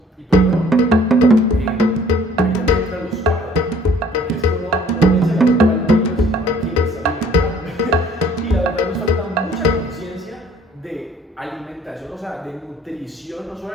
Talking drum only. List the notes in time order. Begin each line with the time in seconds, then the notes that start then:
0.33 F#3
0.53 E3
0.72 B3
0.91 A3
1.11 B3
1.23 B3
1.31 A3
1.80 A3
2.39 F#3
5.03 F#3
5.22 E3
5.41 B3
5.60 A3
5.90 A3